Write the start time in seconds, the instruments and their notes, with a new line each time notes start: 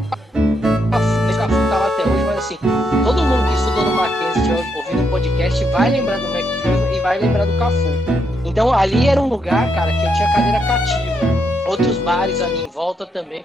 0.34 double bass D2, nylon-string guitar D3 A3 D4 E4
0.62 double bass A1, nylon-string guitar D3 A3 D4 E4, bandoneon C#5 E5
0.92 bandoneon A4 D5
1.48 double bass C#2, nylon-string guitar C#3 F#3 A3 C#4 F#4, bandoneon A4 C#5
2.04 double bass C#2, nylon-string guitar C#3 G#3 B3 F4 G#4
2.36 bandoneon G#4 B4
2.62 double bass F#1, nylon-string guitar C#3 F#3 A3 C#4 F#4, bandoneon F#4 A4
2.91 double bass C#2, nylon-string guitar C#3 F#3 A3 C#4 F#4
3.19 violin A5
3.47 violin B5
3.76 double bass F#1, nylon-string guitar C#3 F#3 A3 C#4 F#4, violin C#6
4.04 violin A5
4.34 double bass C#2, nylon-string guitar C#3 F#3 A3 C#4 F#4, violin G#5
4.49 violin A5
4.86 violin C#5
4.92 double bass B1, nylon-string guitar B2 F#3 B3 D4 F#4, violin B4
5.51 violin C#5
5.77 double bass F#1, nylon-string guitar B2 F#3 B3 D4 F#4
6.08 violin D5
6.64 double bass B1, nylon-string guitar B2 F#3 B3 D4 F#4, violin C#5
7.21 double bass E2, nylon-string guitar B2 E3 G3 B3 E4, violin B4
8.07 double bass B1, nylon-string guitar B2 E3 G3 B3 E4
8.92 double bass E2, nylon-string guitar B2 E3 G3 B3 E4
9.22 double bass D2
9.49 double bass E2, nylon-string guitar B2 E3 G#3 B3 E4, violin E5
10.06 violin G#5
10.35 double bass B1, nylon-string guitar B2 E3 G#3 B3 E4
10.63 violin F#5
10.91 violin E5
11.20 double bass E2, nylon-string guitar B2 E3 G#3 B3 E4, violin C#5
11.77 double bass F#1, nylon-string guitar B2 F#3 B3 D4 F#4, violin B4